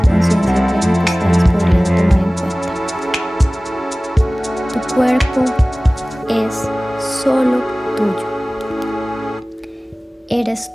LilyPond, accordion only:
<<
  \new Staff \with { instrumentName = "Accordion" } { \time 4/4 \key a \major \tempo 4 = 116 a'1~ | a'1 | fis'1 | <a, a cis' gis'>1~ |
<a, a cis' gis'>1 | }
  \new Staff \with { instrumentName = "Accordion" } { \time 4/4 \key a \major <f c' e'>1 | <fis cis' e'>1 | <d a>1 | r1 |
r1 | }
>>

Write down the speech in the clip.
conciencia plena que ustedes podrían tomar en cuenta. Tu cuerpo es solo tuyo. Eres